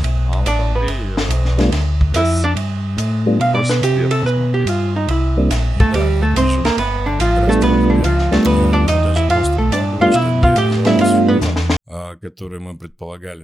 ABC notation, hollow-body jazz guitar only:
X:1
M:4/4
L:1/8
Q:"Swing" 1/4=142
K:Gmix
V:1 name="Hollow-body jazz guitar"
z2 [Dd] [B,B] z4 | z2 [Ee] [Dd] z4 | (3f d B G A B G F _E | E2 z [A,A] [G,G] [A,A] [Cc] [_B,_B] |
[B,B] [D,D] [F,F] [A,A] [B,B] [D,D] [F,F] [A,A] | [B,B] [Dd] [_E_e] [=E=e] [Ff] [A,A] [Dd] [Ff] | [Ee] [Ff] [Gg] [Ee] [Ff] [B,B] z2 |]